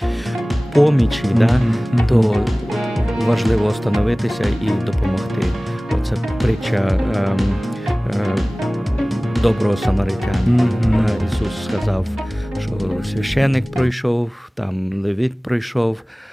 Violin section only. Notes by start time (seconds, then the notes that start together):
0.01 F4
0.38 F4
0.75 D#4
1.12 C#4
1.98 F#4
2.35 F#4
2.71 G#3 G#4
3.08 A#3 A#4
3.94 F4
4.31 F4
4.68 D#4
5.05 C#4
5.91 D#4
6.28 D#4
6.65 C4
7.02 C4
7.88 F4
8.25 F4
8.62 D#4
8.99 C#4
9.85 F#4
10.22 F#4
10.58 F4
10.95 D#4
11.81 D#4
12.18 D#4
12.55 C4
12.92 C4
13.78 F4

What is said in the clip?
Помічі, да, то важливо остановитися і допомогти. Оце притча ем, е, доброго самаритянина. Да, Ісус сказав, що священик пройшов, там левіт пройшов,